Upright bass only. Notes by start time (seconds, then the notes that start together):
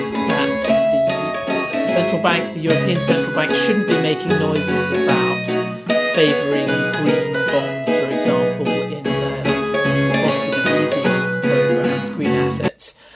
Already playing: A1
0.27 E2
1.07 D#2
1.87 G#1
2.66 C#2
3.47 D#2
3.87 E2
4.27 F#2
5.07 B1
5.86 E2
6.66 B1
7.46 E2
8.26 B1
9.06 C#2
9.45 D2
9.85 C#2
10.24 A1
10.64 G#1
11.04 B1
11.43 C#2
11.83 G#1
12.23 F#1
12.63 A1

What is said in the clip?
that the uh, central banks, the European central bank, shouldn't be making noises about favouring green bonds, for example, in their quantitative easing programs, green assets.